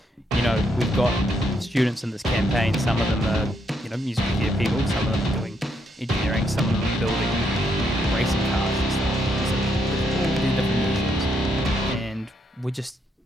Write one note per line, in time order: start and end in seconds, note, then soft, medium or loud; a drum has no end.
0.32 0.44 C1 medium
0.32 0.45 C2 medium
0.32 0.45 G2 loud
0.32 kick loud
0.32 open hi-hat medium
0.44 0.55 C1 medium
0.44 0.56 C2 medium
0.44 0.57 G2 medium
0.44 kick medium
0.56 0.79 C1 medium
0.56 0.76 C2 medium
0.56 0.77 G2 medium
0.56 kick medium
0.56 open hi-hat medium
0.80 0.92 C1 medium
0.80 0.92 C2 medium
0.80 0.92 G2 medium
0.80 snare loud
0.80 open hi-hat medium
0.92 1.04 C1 medium
0.92 1.05 C2 medium
0.92 1.05 G2 medium
0.92 kick loud
1.05 1.16 A#1 medium
1.05 1.17 A#2 loud
1.05 1.17 F3 medium
1.05 kick medium
1.05 open hi-hat medium
1.16 1.28 C1 medium
1.16 1.29 C2 medium
1.16 1.29 G2 medium
1.16 kick medium
1.28 1.40 C1 medium
1.28 1.40 C2 medium
1.28 1.41 G2 medium
1.28 kick medium
1.28 open hi-hat medium
1.40 1.52 C1 medium
1.40 1.53 C2 medium
1.40 1.54 G2 medium
1.40 kick medium
1.40 snare soft
1.52 open hi-hat medium
1.76 snare loud
1.76 open hi-hat medium
2.01 open hi-hat medium
2.25 2.36 C1 loud
2.25 2.37 C2 medium
2.25 2.37 G2 loud
2.25 kick loud
2.25 open hi-hat medium
2.37 2.49 C1 medium
2.37 2.50 C2 medium
2.37 2.50 G2 medium
2.37 kick medium
2.49 2.72 C1 medium
2.49 2.69 C2 medium
2.49 2.70 G2 medium
2.49 kick medium
2.49 open hi-hat medium
2.72 2.84 C1 medium
2.72 2.86 C2 medium
2.72 2.86 G2 medium
2.72 snare loud
2.72 open hi-hat medium
2.85 2.96 C1 medium
2.85 2.97 C2 medium
2.85 2.98 G2 medium
2.85 kick medium
2.97 3.08 A#1 medium
2.97 3.09 A#2 loud
2.97 3.09 F3 loud
2.97 kick medium
2.97 open hi-hat medium
3.09 3.20 C1 medium
3.09 3.22 C2 medium
3.09 3.22 G2 medium
3.09 kick medium
3.21 3.32 C1 medium
3.21 3.33 C2 medium
3.21 3.34 G2 medium
3.21 kick medium
3.21 open hi-hat medium
3.33 3.45 C1 medium
3.33 3.46 C2 medium
3.33 3.47 G2 medium
3.33 kick medium
3.45 open hi-hat medium
3.68 snare loud
3.68 open hi-hat medium
3.93 open hi-hat medium
4.17 4.29 C1 loud
4.17 4.29 C2 medium
4.17 4.30 G2 loud
4.17 kick loud
4.17 open hi-hat medium
4.29 4.41 C1 medium
4.29 4.43 C2 medium
4.29 4.43 G2 medium
4.29 kick medium
4.41 4.64 C1 medium
4.41 4.62 C2 medium
4.41 4.62 G2 medium
4.41 kick loud
4.41 open hi-hat medium
4.65 4.77 C1 medium
4.65 4.78 C2 medium
4.65 4.78 G2 medium
4.65 snare loud
4.65 open hi-hat medium
4.77 4.89 C1 medium
4.77 4.89 C2 medium
4.77 4.90 G2 medium
4.77 kick loud
4.89 5.01 A#1 medium
4.89 5.01 A#2 medium
4.89 5.01 F3 loud
4.89 kick medium
4.89 open hi-hat medium
5.01 5.13 C1 medium
5.01 5.12 C2 medium
5.01 5.13 G2 medium
5.01 kick medium
5.13 5.25 C1 medium
5.13 5.24 C2 medium
5.13 5.25 G2 medium
5.13 kick loud
5.13 open hi-hat medium
5.25 5.37 C1 medium
5.25 5.38 C2 medium
5.25 5.38 G2 medium
5.25 kick loud
5.38 open hi-hat medium
5.61 snare loud
5.61 open hi-hat medium
5.86 open hi-hat medium
6.09 6.21 C1 loud
6.09 6.22 C2 medium
6.09 6.22 G2 loud
6.09 kick loud
6.09 open hi-hat medium
6.22 6.33 C1 loud
6.22 6.35 C2 medium
6.22 6.35 G2 medium
6.22 kick medium
6.34 6.57 C1 medium
6.34 6.55 C2 medium
6.34 6.55 G2 medium
6.34 kick medium
6.34 open hi-hat medium
6.58 6.70 C1 medium
6.58 6.72 C2 medium
6.58 6.72 G2 medium
6.58 snare loud
6.58 open hi-hat medium
6.69 6.82 C1 medium
6.69 6.81 C2 medium
6.69 6.82 G2 medium
6.69 kick loud
6.74 6.85 C2 medium
6.74 6.85 G2 medium
6.83 6.94 A#1 medium
6.83 6.95 A#2 medium
6.83 6.96 F3 loud
6.83 kick medium
6.83 open hi-hat medium
6.93 7.07 C1 medium
6.93 7.06 C2 medium
6.98 7.08 C2 medium
6.98 7.08 G2 medium
7.07 7.31 A#1 medium
7.07 7.31 A#2 loud
7.07 7.32 F3 medium
7.07 7.32 A#3 loud
7.07 snare medium
7.07 open hi-hat medium
7.32 7.44 D#1 medium
7.32 7.44 D#2 loud
7.32 7.44 A#2 loud
7.32 open hi-hat medium
7.32 high tom medium
7.44 7.56 C1 medium
7.44 7.55 C2 medium
7.44 7.55 G2 loud
7.44 high tom medium
7.56 7.80 G1 medium
7.56 7.80 G2 loud
7.56 7.80 D3 loud
7.56 7.80 G3 loud
7.56 open hi-hat medium
7.56 mid tom loud
7.80 7.92 D#1 loud
7.80 7.92 D#2 medium
7.80 7.93 A#2 loud
7.80 floor tom loud
7.80 open hi-hat medium
7.92 8.04 C1 medium
7.92 8.02 C2 medium
7.92 8.04 G2 medium
7.92 floor tom medium
8.03 11.56 C1 loud
8.03 11.60 C2 loud
8.03 11.61 G2 medium
8.03 kick loud
8.03 crash medium
8.08 11.62 C3 loud
8.29 kick medium
8.29 crash soft
8.41 crash soft
8.53 kick medium
8.53 crash soft
8.66 crash soft
8.78 kick medium
8.78 crash soft
8.90 crash soft
9.02 kick medium
9.02 crash medium
9.14 crash medium
9.26 kick medium
9.26 crash medium
9.38 crash medium
9.50 kick medium
9.50 crash medium
9.63 crash medium
9.75 kick medium
9.75 crash medium
9.87 crash medium
9.99 kick medium
9.99 crash medium
10.11 crash medium
10.25 snare loud
10.36 snare loud
10.48 high tom medium
10.60 high tom loud
10.72 high tom loud
10.84 mid tom medium
10.96 mid tom loud
11.09 mid tom loud
11.21 mid tom loud
11.33 mid tom loud
11.45 floor tom loud
11.58 floor tom loud
11.65 11.87 C1 loud
11.65 11.88 C2 medium
11.65 11.89 G2 medium
11.65 kick loud
11.65 snare loud
11.65 crash medium
11.70 11.90 C3 loud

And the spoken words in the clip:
you know, we've got students in this campaign. Some of them are, you know, musical theatre people. Some of them are doing engineering. Some of them are building like racing cars and Mm. stuff. And so they've they've all their different niches, and we're just